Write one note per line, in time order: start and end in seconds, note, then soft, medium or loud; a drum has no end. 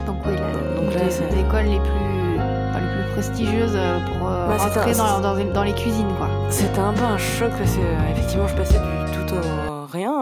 0.00 0.21 D2 medium
0.00 0.25 C#3 soft
0.00 0.25 G#3 medium
0.00 0.14 C4 medium
0.00 0.19 C4 medium
0.00 0.23 C#4 medium
0.00 0.20 F4 medium
0.00 0.25 F4 medium
0.00 0.20 G#4 medium
0.00 0.15 A#4 medium
0.00 0.25 C5 medium
0.23 1.26 D#2 medium
0.23 1.26 D#3 medium
0.23 2.31 F#3 medium
0.23 1.21 F#3 medium
0.23 1.19 C#4 medium
0.23 2.31 C#4 soft
0.23 2.31 D#4 soft
0.23 0.57 F#4 medium
0.23 2.31 A#4 soft
0.23 1.25 A#4 medium
0.23 0.31 D5 medium
0.23 0.59 D#5 loud
0.23 1.20 F5 medium
0.33 1.25 D#5 medium
0.58 1.60 F4 medium
0.58 1.60 F#4 medium
0.58 1.30 C5 medium
1.27 1.96 C#2 medium
1.27 2.26 F#3 soft
1.27 2.25 C#4 soft
1.27 1.65 A#4 medium
1.27 2.26 F5 soft
1.32 2.27 G#4 medium
1.64 2.31 C#4 medium
1.64 2.31 F4 medium
1.64 2.36 G#4 medium
2.01 2.33 G1 medium
2.34 3.38 G#1 medium
2.34 3.38 G#2 medium
2.34 4.43 F#3 medium
2.34 3.38 A#3 medium
2.34 2.41 B3 medium
2.34 4.43 C4 medium
2.34 3.38 C4 medium
2.34 3.32 F#4 medium
2.34 2.41 A4 soft
2.34 3.32 A#4 medium
2.34 4.42 F5 soft
2.34 3.33 F5 medium
2.39 3.34 C4 medium
2.39 3.39 F#4 medium
2.39 4.45 A#4 medium
3.40 4.08 F#1 medium
3.40 4.37 C4 medium
3.40 4.38 F#4 soft
3.40 4.38 A#4 soft
3.45 3.76 G#4 medium
3.45 4.39 F5 medium
3.80 4.19 G#4 medium
4.12 4.44 F1 medium
4.45 5.48 F#1 medium
4.45 5.43 F#3 medium
4.45 6.55 F#3 medium
4.45 5.42 C#4 medium
4.45 6.55 C#4 medium
4.45 6.55 F4 soft
4.45 5.43 A#4 medium
4.45 6.55 A#4 medium
4.45 5.49 A#4 medium
4.49 4.82 D#5 loud
4.49 5.44 F5 medium
4.83 5.84 F4 medium
4.83 5.54 C5 medium
5.51 6.19 F1 medium
5.51 6.49 F#3 medium
5.51 6.48 C#4 medium
5.51 5.60 G#4 soft
5.51 6.50 F5 medium
5.56 5.90 A#4 medium
5.56 6.53 A#4 soft
5.89 6.55 C#4 medium
5.89 6.55 F4 medium
5.89 6.60 G#4 medium
6.23 6.56 G1 medium
6.56 7.61 G#1 medium
6.56 7.60 G#2 medium
6.56 7.64 F#3 medium
6.56 7.54 C4 medium
6.56 7.64 C4 soft
6.56 7.54 F#4 medium
6.56 7.60 A#4 medium
6.56 7.55 A#4 medium
6.56 7.63 F5 soft
6.56 snare medium
6.61 7.62 A#3 medium
6.61 7.61 C4 medium
6.61 7.67 F#4 loud
6.61 6.66 D#5 medium
6.67 7.59 F5 medium
6.95 snare medium
7.29 high tom medium
7.61 8.31 A#1 medium
7.61 8.67 A#2 medium
7.61 8.69 G#3 medium
7.61 7.70 C#4 soft
7.61 8.60 D4 medium
7.61 8.69 F4 soft
7.61 8.60 G#4 soft
7.61 8.69 A#4 medium
7.61 8.61 A#4 medium
7.61 mid tom medium
7.66 8.67 D4 medium
7.66 8.72 D4 soft
7.66 8.00 F4 medium
7.66 8.62 F5 medium
7.70 8.00 A#4 medium
7.82 mid tom medium
8.00 8.67 F4 medium
8.00 8.67 G#4 medium
8.00 8.72 D5 loud
8.00 mid tom medium
8.17 floor tom medium
8.35 8.68 D2 medium
8.35 floor tom medium
8.53 floor tom medium
8.68 9.69 D#2 medium
8.68 9.69 D#3 medium
8.68 8.76 F3 soft
8.68 9.66 D#4 medium
8.68 9.69 D#4 soft
8.68 9.67 F#4 medium
8.68 9.69 F#4 medium
8.68 9.69 A#4 medium
8.68 9.69 C#5 medium
8.68 9.67 C#5 medium
8.68 9.69 F5 soft
8.68 kick loud
8.68 closed hi-hat medium
8.73 9.69 F#3 medium
8.73 9.07 D#5 loud
8.73 8.78 E5 medium
8.79 9.69 F5 medium
9.07 9.40 D#5 medium
9.07 closed hi-hat soft
9.42 9.69 C#5 medium
9.42 closed hi-hat medium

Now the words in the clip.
Donc oui, la, donc, là, des écoles les plus enfin, les plus prestigieuses euh, pour bah, rentrer dans, dans, dans, les cuisines, quoi. C'était un peu un choc parce que euh, effectivement, je passais du tout au rien.